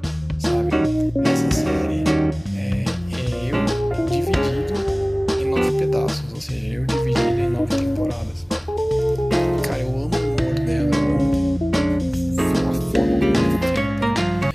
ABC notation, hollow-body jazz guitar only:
X:1
M:4/4
L:1/8
Q:"Swing" 1/4=149
K:Eb
V:1 name="Hollow-body jazz guitar"
z3 [E,G,_D^F] z2 [E,G,DF]2 | [E,G,_D^F] z [E,G,DF] z4 z | z [A,^CD] z3 [A,CD] z2 | z3 [F,=B,D] z4 |
z3 [G,B,E] z4 | z6 [F,=A,E^G]2 | z6 [A,^C]2- | [A,^C] z [A,CD] z2 [F,=A,E^G]3 |
z [G,G] [A,A] [Cc] [^C^c] [B,B] [F,F] [^C,C] |]